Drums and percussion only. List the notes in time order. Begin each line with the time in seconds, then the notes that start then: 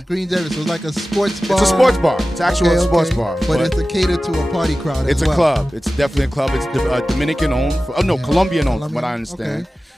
0.35 snare
0.51 snare
0.66 snare
0.97 snare
1.12 snare
1.27 snare
1.42 snare
1.58 kick, closed hi-hat
1.88 closed hi-hat
2.19 snare, closed hi-hat
2.50 closed hi-hat
2.80 closed hi-hat
3.11 kick, closed hi-hat
3.42 snare, closed hi-hat
3.72 kick, closed hi-hat
4.03 kick, closed hi-hat
4.34 closed hi-hat
4.64 snare, closed hi-hat
4.94 closed hi-hat
5.25 kick, closed hi-hat
5.56 kick, closed hi-hat
5.86 snare, closed hi-hat
6.17 kick, closed hi-hat
6.48 kick, closed hi-hat
6.78 closed hi-hat
7.09 snare, closed hi-hat
7.39 closed hi-hat
7.70 closed hi-hat
8.01 kick, closed hi-hat
8.31 snare, closed hi-hat
8.62 kick, closed hi-hat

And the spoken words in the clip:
Screens everywhere. So it's like a sports bar. It's a sports bar. It's actually a sports bar, But, but- it's to cater to a party crowd It's as a club. It's definitely a club. It's uh, Dominican owned. Oh no, Colombian owned. From what I Colombian, understand.